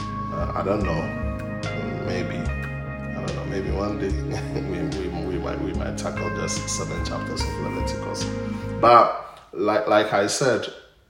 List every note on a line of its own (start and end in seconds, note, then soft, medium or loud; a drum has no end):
0.00 0.35 G#1 medium
0.00 2.43 C3 medium
0.00 2.43 G#3 medium
0.00 2.45 G#3 medium
0.00 2.43 A#3 medium
0.00 0.81 D#4 soft
0.00 0.40 G#4 medium
0.00 0.84 C#5 medium
0.40 0.76 G#1 medium
0.40 1.64 G#4 medium
0.40 kick medium
0.81 1.18 G#1 medium
0.81 2.86 D#4 medium
0.81 1.68 D#5 medium
0.81 kick medium
0.81 closed hi-hat medium
1.22 1.59 G#1 medium
1.22 2.03 C5 medium
1.22 kick medium
1.63 2.00 G#1 medium
1.63 2.46 G#4 medium
1.63 2.49 F5 loud
1.63 snare medium
1.63 closed hi-hat medium
2.05 2.41 G#1 medium
2.05 2.45 C5 medium
2.45 2.82 C#2 medium
2.45 5.74 C#3 medium
2.45 5.71 C#3 medium
2.45 5.71 C#4 medium
2.45 5.71 D#4 medium
2.45 4.51 G#4 medium
2.45 5.71 G#4 medium
2.45 4.08 D#5 medium
2.45 kick medium
2.45 closed hi-hat medium
2.86 3.23 C#2 medium
2.86 3.68 D#4 soft
3.27 3.64 C#2 medium
3.27 4.09 C#4 soft
3.27 snare loud
3.27 closed hi-hat soft
3.69 4.05 C#2 medium
3.69 4.92 D#4 medium
3.69 kick medium
4.10 4.46 C#2 loud
4.10 5.82 C#4 medium
4.10 kick medium
4.10 closed hi-hat medium
4.51 4.87 C#2 medium
4.51 5.33 G#4 medium
4.92 5.28 C#2 medium
4.92 6.15 D#4 medium
4.92 snare medium
4.92 closed hi-hat medium
5.33 5.69 C#2 medium
5.33 5.75 G#4 medium
5.74 6.11 G#1 medium
5.74 8.89 G#3 medium
5.74 8.89 A#3 medium
5.74 8.89 C4 medium
5.74 7.79 C5 medium
5.74 kick medium
5.74 closed hi-hat medium
6.16 6.52 G#1 medium
6.16 6.97 G#4 medium
6.16 7.36 C5 medium
6.56 6.93 G#1 medium
6.56 7.38 D#4 soft
6.56 snare loud
6.56 closed hi-hat medium
6.97 7.34 G#1 medium
6.97 8.20 G#4 medium
6.97 kick medium
7.38 7.75 G#1 medium
7.38 8.89 D#4 medium
7.38 8.89 A#4 medium
7.38 kick medium
7.38 closed hi-hat medium
7.80 8.16 G#1 medium
7.80 8.61 C5 medium
7.80 kick medium
8.21 8.57 G#1 medium
8.21 8.89 G#4 soft
8.21 snare loud
8.21 closed hi-hat medium
8.62 8.89 G#1 medium
8.62 8.89 C5 medium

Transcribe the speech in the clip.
uh, I don't know, maybe. I don't know. Maybe one day we, we, we might we might tackle just seven chapters of Leviticus, but like like I said,